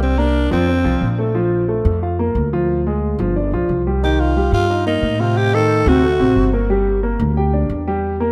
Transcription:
Already playing: C2 G3 G4
0.03 C4
0.18 A#3 D4 A#4
0.51 F2 F3 C4 F4
0.67 C4 C5
0.84 C2 F3 F4
1.01 A#1
1.18 A3 A4
1.35 F3 F4
1.68 A3 A4
1.85 F2
2.02 F4 F5
2.19 A#3 A#4
2.35 D2
2.53 F3 F4
2.87 G#3 G#4
3.19 G1 F3 F4
3.36 D4 D5
3.52 B1 F3 F4
3.69 C2
3.87 G3 G4
4.03 D#3 D#4 G4
4.20 F4
4.36 G3 G4
4.52 G2 F4
4.70 D#4 D#5
4.86 A#3 D#4 A#4
5.02 A2
5.20 C3 C4 F4
5.37 G4
5.53 D#3 D#4 A4
5.86 D2 C3 C4 F#4
6.03 A3 A4
6.19 A1 C3 C4
6.36 G1
6.53 A#3 A#4
6.70 G3 G4
7.03 A#3 A#4
7.19 D2
7.37 G4 G5
7.53 D4 D5
7.70 E2
7.87 G3 G4
8.20 A#3 A#4

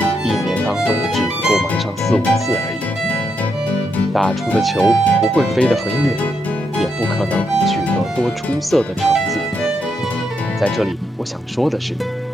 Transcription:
0.00 D3 A3 D4 F4 A4 G5
0.17 A5
0.28 E3 B3 D4 G#4 G#5
0.46 B4
0.56 E3 B3 D4 G#4 D5
0.72 F5
0.85 E3 B3 D4 G#4 E5
1.03 G#5
1.13 E3 B3 D4 G#4 B5
1.30 D6
1.41 A2 E3 A3 C4 E4 B4 C6
1.69 A2 E3 A3 C4 E4 B4
1.98 A2 E3 A3 C4 E4 B4
2.25 A2 E3 A3 C4 E4 B4 G5
2.42 E5
2.52 A2 E3 A3 C4 E4 B4
2.81 A2 E3 A3 C4 E4 B4
2.96 E5
3.09 A2 E3 A3 C4 E4 B4
3.37 A2 E3 A3 C4 E4 B4
3.52 D5
3.66 G3 B3 D4 A4
3.93 G3 B3 D4 A4
4.23 G3 B3 D4 A4
4.40 F5
4.50 G3 B3 D4 A4 G5
4.68 A5
4.79 A2 E3 G3 C4 E4 A4 G5
5.06 A2 E3 G3 C4 E4 A4
5.22 E5
5.33 A2 E3 G3 C4 E4 A4 C5
5.61 A2 E3 G3 C4 E4 A4 D5
5.78 E5
5.89 E3 G#3 B3 E4 G#4
6.18 E3 G#3 B3 E4 G#4
6.44 E3 G#3 B3 E4 G#4
6.73 E3 G#3 B3 E4 G#4 G#5
6.91 E5
7.02 A2 E3 G3 C4 E4 A4
7.31 A2 E3 G3 C4 E4 A4
7.46 G5
7.60 A2 E3 G3 C4 E4 A4
7.86 A2 E3 G3 C4 E4 A4
8.02 F5
8.15 D3 A3 D4 F4 A4
8.43 D3 A3 D4 F4 A4
8.71 D3 A3 D4 F4 A4
8.97 D3 A3 D4 F4 A4 G5
9.15 E5
9.25 E3 B3 D4 G#4
9.54 E3 B3 D4 G#4 D5
9.81 E3 B3 D4 G#4 B4
10.10 E3 B3 D4 G#4
10.30 A4
10.38 A2 E3 A3 C4 E4 B4
10.66 A2 E3 A3 C4 E4 B4

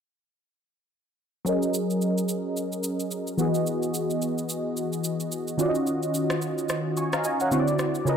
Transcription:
1.45 F#3 C#4 G#4 A#4, shaker
1.49 D#5
1.63 shaker
1.74 shaker
1.90 shaker
2.02 shaker
2.18 shaker
2.29 shaker
2.57 shaker
2.72 shaker
2.84 shaker
3.00 shaker
3.11 shaker
3.27 shaker
3.37 E3 B3 F#4 G#4, shaker
3.42 D#5
3.54 shaker
3.67 shaker
3.83 shaker
3.94 shaker
4.10 shaker
4.22 shaker
4.38 shaker
4.49 shaker
4.77 shaker
4.93 shaker
5.04 shaker
5.20 shaker
5.32 shaker
5.48 shaker
5.57 D#3 C#4 F4 F#4, shaker
5.62 D5
5.68 D#5
5.75 shaker
5.87 shaker
6.03 shaker
6.14 shaker
6.30 cross-stick, shaker
6.42 shaker
6.58 shaker
6.69 cross-stick, shaker
6.97 G#5 C#6, shaker
7.13 F5 A#5, cross-stick, shaker
7.24 D#5 G#5, shaker
7.40 C#5 F#5, shaker
7.51 D3 C4 E4 F#4 C#5, shaker
7.60 D5
7.68 shaker
7.79 cross-stick, shaker
7.95 shaker
8.05 C#3 C#4 F4 A#4 B4, shaker
8.09 D#5

